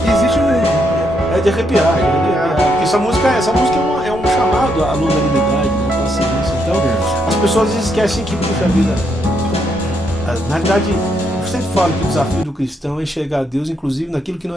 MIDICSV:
0, 0, Header, 1, 4, 480
1, 0, Start_track
1, 0, Key_signature, 4, "minor"
1, 0, Tempo, 555504
1, 67, Time_signature, 4, 2, 24, 8
1, 10742, End_track
2, 0, Start_track
2, 0, Title_t, "Grand piano"
2, 0, Program_c, 0, 0
2, 0, Control_c, 0, 64, 127
2, 62, Note_on_c, 0, 64, 117
2, 63, Note_on_c, 0, 76, 118
2, 64, Note_on_c, 0, 52, 79
2, 64, Note_on_c, 0, 68, 99
2, 64, Note_on_c, 0, 73, 110
2, 78, Control_c, 0, 64, 0
2, 239, Control_c, 0, 64, 127
2, 429, Note_off_c, 0, 64, 0
2, 429, Note_off_c, 0, 73, 0
2, 429, Note_off_c, 0, 76, 0
2, 430, Note_off_c, 0, 68, 0
2, 539, Note_on_c, 0, 68, 82
2, 541, Note_on_c, 0, 64, 89
2, 543, Note_on_c, 0, 76, 96
2, 544, Note_on_c, 0, 73, 79
2, 751, Note_off_c, 0, 52, 0
2, 907, Note_off_c, 0, 68, 0
2, 908, Note_off_c, 0, 64, 0
2, 909, Note_off_c, 0, 76, 0
2, 910, Note_off_c, 0, 73, 0
2, 1018, Note_on_c, 0, 64, 81
2, 1018, Note_on_c, 0, 73, 69
2, 1020, Note_on_c, 0, 68, 69
2, 1022, Note_on_c, 0, 76, 83
2, 1387, Note_off_c, 0, 64, 0
2, 1387, Note_off_c, 0, 73, 0
2, 1388, Note_off_c, 0, 68, 0
2, 1389, Note_off_c, 0, 76, 0
2, 1500, Note_on_c, 0, 64, 78
2, 1501, Note_on_c, 0, 68, 78
2, 1503, Note_on_c, 0, 73, 72
2, 1503, Note_on_c, 0, 76, 92
2, 1729, Note_off_c, 0, 73, 0
2, 1737, Note_on_c, 0, 66, 91
2, 1738, Note_on_c, 0, 69, 82
2, 1740, Note_on_c, 0, 49, 75
2, 1740, Note_on_c, 0, 78, 100
2, 1741, Note_on_c, 0, 73, 89
2, 1744, Note_off_c, 0, 64, 0
2, 1745, Note_off_c, 0, 68, 0
2, 1745, Note_off_c, 0, 76, 0
2, 1759, Control_c, 0, 64, 0
2, 1889, Control_c, 0, 64, 127
2, 1967, Note_off_c, 0, 49, 0
2, 1983, Note_off_c, 0, 66, 0
2, 1983, Note_off_c, 0, 69, 0
2, 1984, Note_off_c, 0, 78, 0
2, 1985, Note_off_c, 0, 73, 0
2, 2219, Note_on_c, 0, 73, 105
2, 2221, Note_on_c, 0, 66, 101
2, 2221, Note_on_c, 0, 69, 98
2, 2224, Note_on_c, 0, 78, 101
2, 2386, Note_off_c, 0, 73, 0
2, 2387, Note_off_c, 0, 66, 0
2, 2387, Note_off_c, 0, 69, 0
2, 2389, Note_off_c, 0, 78, 0
2, 2703, Note_on_c, 0, 73, 93
2, 2703, Note_on_c, 0, 78, 103
2, 2704, Note_on_c, 0, 66, 105
2, 2705, Note_on_c, 0, 69, 102
2, 2868, Note_off_c, 0, 73, 0
2, 2868, Note_off_c, 0, 78, 0
2, 2869, Note_off_c, 0, 66, 0
2, 2870, Note_off_c, 0, 69, 0
2, 3056, Note_on_c, 0, 66, 103
2, 3060, Note_on_c, 0, 73, 86
2, 3060, Note_on_c, 0, 78, 102
2, 3061, Note_on_c, 0, 69, 99
2, 3224, Note_off_c, 0, 66, 0
2, 3226, Note_off_c, 0, 73, 0
2, 3226, Note_off_c, 0, 78, 0
2, 3227, Note_off_c, 0, 69, 0
2, 3660, Note_on_c, 0, 66, 102
2, 3660, Note_on_c, 0, 69, 95
2, 3660, Note_on_c, 0, 73, 92
2, 3660, Note_on_c, 0, 78, 89
2, 3826, Note_off_c, 0, 69, 0
2, 3826, Note_off_c, 0, 73, 0
2, 3826, Note_off_c, 0, 78, 0
2, 3827, Note_off_c, 0, 66, 0
2, 3898, Note_on_c, 0, 73, 80
2, 3910, Note_on_c, 0, 61, 67
2, 3921, Control_c, 0, 64, 0
2, 4062, Control_c, 0, 64, 127
2, 4356, Note_off_c, 0, 61, 0
2, 4363, Note_off_c, 0, 73, 0
2, 4376, Note_on_c, 0, 73, 89
2, 4394, Note_on_c, 0, 61, 70
2, 4602, Note_off_c, 0, 73, 0
2, 4614, Note_off_c, 0, 61, 0
2, 4615, Note_on_c, 0, 73, 93
2, 4618, Note_on_c, 0, 52, 53
2, 4623, Note_on_c, 0, 56, 48
2, 4629, Note_on_c, 0, 61, 66
2, 5067, Note_off_c, 0, 73, 0
2, 5094, Note_on_c, 0, 76, 101
2, 5112, Note_on_c, 0, 64, 72
2, 5308, Note_off_c, 0, 52, 0
2, 5311, Note_off_c, 0, 56, 0
2, 5315, Note_off_c, 0, 61, 0
2, 5319, Note_off_c, 0, 76, 0
2, 5332, Note_on_c, 0, 76, 90
2, 5333, Note_off_c, 0, 64, 0
2, 5349, Note_on_c, 0, 64, 68
2, 5600, Control_c, 0, 64, 0
2, 5753, Control_c, 0, 64, 127
2, 5795, Note_off_c, 0, 64, 0
2, 5818, Note_on_c, 0, 73, 91
2, 5835, Note_off_c, 0, 76, 0
2, 5837, Note_on_c, 0, 61, 65
2, 6056, Note_off_c, 0, 61, 0
2, 6060, Note_on_c, 0, 71, 83
2, 6070, Note_off_c, 0, 73, 0
2, 6076, Note_on_c, 0, 59, 66
2, 6292, Note_on_c, 0, 68, 72
2, 6295, Note_off_c, 0, 59, 0
2, 6302, Note_on_c, 0, 52, 51
2, 6304, Note_on_c, 0, 56, 58
2, 6311, Note_off_c, 0, 71, 0
2, 6314, Note_on_c, 0, 59, 59
2, 6746, Note_off_c, 0, 68, 0
2, 6758, Note_off_c, 0, 56, 0
2, 7711, Note_off_c, 0, 52, 0
2, 7717, Note_off_c, 0, 59, 0
2, 7759, Control_c, 0, 64, 0
2, 7933, Control_c, 0, 64, 127
2, 7982, Note_on_c, 0, 52, 54
2, 7987, Note_on_c, 0, 56, 50
2, 7994, Note_on_c, 0, 61, 61
2, 8305, Note_off_c, 0, 52, 0
2, 8307, Note_off_c, 0, 56, 0
2, 8311, Note_off_c, 0, 61, 0
2, 9183, Note_on_c, 0, 52, 46
2, 9186, Note_on_c, 0, 56, 37
2, 9191, Note_on_c, 0, 61, 50
2, 9402, Note_off_c, 0, 52, 0
2, 9404, Note_off_c, 0, 56, 0
2, 9406, Note_off_c, 0, 61, 0
2, 9422, Note_on_c, 0, 54, 55
2, 9431, Note_on_c, 0, 57, 50
2, 9436, Note_on_c, 0, 61, 57
2, 9441, Control_c, 0, 64, 0
2, 9583, Control_c, 0, 64, 127
2, 10367, Note_off_c, 0, 54, 0
2, 10371, Note_off_c, 0, 57, 0
2, 10374, Note_off_c, 0, 61, 0
2, 10380, Note_on_c, 0, 54, 43
2, 10384, Note_on_c, 0, 57, 43
2, 10387, Note_on_c, 0, 61, 53
2, 10600, Note_off_c, 0, 54, 0
2, 10602, Note_off_c, 0, 57, 0
2, 10604, Note_off_c, 0, 61, 0
2, 10742, End_track
3, 0, Start_track
3, 0, Title_t, "Analog synth bass"
3, 0, Program_c, 1, 38
3, 64, Note_on_c, 1, 40, 102
3, 751, Note_off_c, 1, 40, 0
3, 781, Note_on_c, 1, 40, 98
3, 1008, Note_off_c, 1, 40, 0
3, 1025, Note_on_c, 1, 40, 114
3, 1712, Note_off_c, 1, 40, 0
3, 1743, Note_on_c, 1, 42, 100
3, 1969, Note_off_c, 1, 42, 0
3, 2225, Note_on_c, 1, 30, 99
3, 2390, Note_off_c, 1, 30, 0
3, 2704, Note_on_c, 1, 30, 108
3, 2869, Note_off_c, 1, 30, 0
3, 3066, Note_on_c, 1, 30, 101
3, 3230, Note_off_c, 1, 30, 0
3, 3667, Note_on_c, 1, 30, 97
3, 3831, Note_off_c, 1, 30, 0
3, 3906, Note_on_c, 1, 37, 84
3, 4592, Note_off_c, 1, 37, 0
3, 4626, Note_on_c, 1, 37, 99
3, 4850, Note_off_c, 1, 37, 0
3, 4871, Note_on_c, 1, 37, 93
3, 5555, Note_off_c, 1, 37, 0
3, 5588, Note_on_c, 1, 40, 88
3, 5811, Note_off_c, 1, 40, 0
3, 5827, Note_on_c, 1, 40, 100
3, 6513, Note_off_c, 1, 40, 0
3, 6542, Note_on_c, 1, 42, 85
3, 6768, Note_off_c, 1, 42, 0
3, 6788, Note_on_c, 1, 40, 103
3, 7474, Note_off_c, 1, 40, 0
3, 7510, Note_on_c, 1, 39, 83
3, 7732, Note_off_c, 1, 39, 0
3, 7745, Note_on_c, 1, 40, 97
3, 8432, Note_off_c, 1, 40, 0
3, 8469, Note_on_c, 1, 40, 91
3, 8692, Note_off_c, 1, 40, 0
3, 8708, Note_on_c, 1, 40, 109
3, 9394, Note_off_c, 1, 40, 0
3, 9429, Note_on_c, 1, 42, 82
3, 9652, Note_off_c, 1, 42, 0
3, 9674, Note_on_c, 1, 42, 97
3, 10357, Note_off_c, 1, 42, 0
3, 10386, Note_on_c, 1, 44, 87
3, 10611, Note_off_c, 1, 44, 0
3, 10633, Note_on_c, 1, 42, 97
3, 10742, Note_off_c, 1, 42, 0
3, 10742, End_track
4, 0, Start_track
4, 0, Title_t, "Drums"
4, 64, Note_on_c, 9, 36, 112
4, 65, Note_on_c, 9, 44, 58
4, 65, Note_on_c, 9, 51, 72
4, 151, Note_off_c, 9, 36, 0
4, 151, Note_off_c, 9, 44, 0
4, 152, Note_off_c, 9, 51, 0
4, 187, Note_on_c, 9, 51, 34
4, 274, Note_off_c, 9, 51, 0
4, 300, Note_on_c, 9, 51, 53
4, 304, Note_on_c, 9, 36, 85
4, 386, Note_off_c, 9, 51, 0
4, 390, Note_off_c, 9, 36, 0
4, 422, Note_on_c, 9, 51, 45
4, 509, Note_off_c, 9, 51, 0
4, 544, Note_on_c, 9, 38, 108
4, 545, Note_on_c, 9, 51, 81
4, 631, Note_off_c, 9, 38, 0
4, 631, Note_off_c, 9, 51, 0
4, 783, Note_on_c, 9, 51, 58
4, 869, Note_off_c, 9, 51, 0
4, 902, Note_on_c, 9, 51, 41
4, 988, Note_off_c, 9, 51, 0
4, 1023, Note_on_c, 9, 51, 67
4, 1025, Note_on_c, 9, 36, 89
4, 1109, Note_off_c, 9, 51, 0
4, 1112, Note_off_c, 9, 36, 0
4, 1261, Note_on_c, 9, 51, 57
4, 1347, Note_off_c, 9, 51, 0
4, 1386, Note_on_c, 9, 51, 42
4, 1472, Note_off_c, 9, 51, 0
4, 1504, Note_on_c, 9, 38, 114
4, 1504, Note_on_c, 9, 51, 78
4, 1590, Note_off_c, 9, 38, 0
4, 1590, Note_off_c, 9, 51, 0
4, 1744, Note_on_c, 9, 36, 94
4, 1744, Note_on_c, 9, 49, 62
4, 1831, Note_off_c, 9, 36, 0
4, 1831, Note_off_c, 9, 49, 0
4, 1860, Note_on_c, 9, 51, 46
4, 1947, Note_off_c, 9, 51, 0
4, 2225, Note_on_c, 9, 36, 96
4, 2226, Note_on_c, 9, 38, 95
4, 2226, Note_on_c, 9, 57, 77
4, 2312, Note_off_c, 9, 36, 0
4, 2312, Note_off_c, 9, 38, 0
4, 2312, Note_off_c, 9, 57, 0
4, 2705, Note_on_c, 9, 38, 91
4, 2706, Note_on_c, 9, 36, 107
4, 2792, Note_off_c, 9, 36, 0
4, 2792, Note_off_c, 9, 38, 0
4, 3064, Note_on_c, 9, 38, 106
4, 3066, Note_on_c, 9, 36, 109
4, 3150, Note_off_c, 9, 38, 0
4, 3152, Note_off_c, 9, 36, 0
4, 3666, Note_on_c, 9, 36, 99
4, 3666, Note_on_c, 9, 38, 95
4, 3666, Note_on_c, 9, 57, 74
4, 3753, Note_off_c, 9, 36, 0
4, 3753, Note_off_c, 9, 38, 0
4, 3753, Note_off_c, 9, 57, 0
4, 3907, Note_on_c, 9, 36, 100
4, 3910, Note_on_c, 9, 42, 84
4, 3993, Note_off_c, 9, 36, 0
4, 3996, Note_off_c, 9, 42, 0
4, 4030, Note_on_c, 9, 42, 31
4, 4116, Note_off_c, 9, 42, 0
4, 4142, Note_on_c, 9, 42, 54
4, 4147, Note_on_c, 9, 36, 76
4, 4228, Note_off_c, 9, 42, 0
4, 4234, Note_off_c, 9, 36, 0
4, 4267, Note_on_c, 9, 42, 53
4, 4354, Note_off_c, 9, 42, 0
4, 4392, Note_on_c, 9, 38, 101
4, 4478, Note_off_c, 9, 38, 0
4, 4626, Note_on_c, 9, 42, 60
4, 4713, Note_off_c, 9, 42, 0
4, 4746, Note_on_c, 9, 42, 46
4, 4832, Note_off_c, 9, 42, 0
4, 4867, Note_on_c, 9, 42, 73
4, 4868, Note_on_c, 9, 36, 74
4, 4953, Note_off_c, 9, 42, 0
4, 4955, Note_off_c, 9, 36, 0
4, 4991, Note_on_c, 9, 42, 31
4, 5077, Note_off_c, 9, 42, 0
4, 5109, Note_on_c, 9, 42, 65
4, 5195, Note_off_c, 9, 42, 0
4, 5232, Note_on_c, 9, 42, 48
4, 5318, Note_off_c, 9, 42, 0
4, 5351, Note_on_c, 9, 38, 103
4, 5438, Note_off_c, 9, 38, 0
4, 5584, Note_on_c, 9, 46, 66
4, 5587, Note_on_c, 9, 36, 85
4, 5670, Note_off_c, 9, 46, 0
4, 5673, Note_off_c, 9, 36, 0
4, 5703, Note_on_c, 9, 42, 44
4, 5790, Note_off_c, 9, 42, 0
4, 5824, Note_on_c, 9, 42, 88
4, 5910, Note_off_c, 9, 42, 0
4, 5946, Note_on_c, 9, 42, 31
4, 6032, Note_off_c, 9, 42, 0
4, 6061, Note_on_c, 9, 42, 61
4, 6147, Note_off_c, 9, 42, 0
4, 6181, Note_on_c, 9, 42, 53
4, 6267, Note_off_c, 9, 42, 0
4, 6304, Note_on_c, 9, 38, 93
4, 6390, Note_off_c, 9, 38, 0
4, 6542, Note_on_c, 9, 42, 63
4, 6544, Note_on_c, 9, 36, 73
4, 6628, Note_off_c, 9, 42, 0
4, 6631, Note_off_c, 9, 36, 0
4, 6660, Note_on_c, 9, 42, 49
4, 6746, Note_off_c, 9, 42, 0
4, 6781, Note_on_c, 9, 42, 64
4, 6786, Note_on_c, 9, 36, 79
4, 6867, Note_off_c, 9, 42, 0
4, 6872, Note_off_c, 9, 36, 0
4, 6903, Note_on_c, 9, 42, 29
4, 6989, Note_off_c, 9, 42, 0
4, 7021, Note_on_c, 9, 42, 59
4, 7027, Note_on_c, 9, 36, 75
4, 7108, Note_off_c, 9, 42, 0
4, 7113, Note_off_c, 9, 36, 0
4, 7142, Note_on_c, 9, 42, 47
4, 7228, Note_off_c, 9, 42, 0
4, 7264, Note_on_c, 9, 38, 102
4, 7350, Note_off_c, 9, 38, 0
4, 7505, Note_on_c, 9, 46, 64
4, 7507, Note_on_c, 9, 36, 72
4, 7591, Note_off_c, 9, 46, 0
4, 7594, Note_off_c, 9, 36, 0
4, 7625, Note_on_c, 9, 42, 48
4, 7711, Note_off_c, 9, 42, 0
4, 7746, Note_on_c, 9, 36, 100
4, 7749, Note_on_c, 9, 42, 85
4, 7833, Note_off_c, 9, 36, 0
4, 7836, Note_off_c, 9, 42, 0
4, 7980, Note_on_c, 9, 42, 59
4, 7986, Note_on_c, 9, 36, 76
4, 8066, Note_off_c, 9, 42, 0
4, 8072, Note_off_c, 9, 36, 0
4, 8107, Note_on_c, 9, 42, 52
4, 8193, Note_off_c, 9, 42, 0
4, 8230, Note_on_c, 9, 38, 105
4, 8317, Note_off_c, 9, 38, 0
4, 8463, Note_on_c, 9, 42, 68
4, 8550, Note_off_c, 9, 42, 0
4, 8586, Note_on_c, 9, 42, 50
4, 8673, Note_off_c, 9, 42, 0
4, 8708, Note_on_c, 9, 36, 72
4, 8708, Note_on_c, 9, 42, 78
4, 8794, Note_off_c, 9, 42, 0
4, 8795, Note_off_c, 9, 36, 0
4, 8948, Note_on_c, 9, 42, 58
4, 9034, Note_off_c, 9, 42, 0
4, 9068, Note_on_c, 9, 42, 47
4, 9155, Note_off_c, 9, 42, 0
4, 9190, Note_on_c, 9, 38, 111
4, 9276, Note_off_c, 9, 38, 0
4, 9427, Note_on_c, 9, 46, 66
4, 9428, Note_on_c, 9, 36, 85
4, 9514, Note_off_c, 9, 46, 0
4, 9515, Note_off_c, 9, 36, 0
4, 9547, Note_on_c, 9, 42, 44
4, 9633, Note_off_c, 9, 42, 0
4, 9668, Note_on_c, 9, 42, 75
4, 9754, Note_off_c, 9, 42, 0
4, 9903, Note_on_c, 9, 42, 58
4, 9989, Note_off_c, 9, 42, 0
4, 10028, Note_on_c, 9, 42, 51
4, 10114, Note_off_c, 9, 42, 0
4, 10150, Note_on_c, 9, 38, 99
4, 10237, Note_off_c, 9, 38, 0
4, 10389, Note_on_c, 9, 36, 79
4, 10391, Note_on_c, 9, 42, 65
4, 10475, Note_off_c, 9, 36, 0
4, 10477, Note_off_c, 9, 42, 0
4, 10510, Note_on_c, 9, 42, 48
4, 10596, Note_off_c, 9, 42, 0
4, 10631, Note_on_c, 9, 42, 67
4, 10632, Note_on_c, 9, 36, 80
4, 10717, Note_off_c, 9, 42, 0
4, 10718, Note_off_c, 9, 36, 0
4, 10742, End_track
0, 0, End_of_file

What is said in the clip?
E existe um. É de arrepiar, É de é de arrepiar. arrepiar. Porque essa música, essa música é, uma- é um chamado à longanimidade, né? À paciência. Então, É. as pessoas esquecem que, puxa vida, eh, eh, na realidade, eu sempre falo que o desafio do cristão é enxergar Deus, inclusive, naquilo que não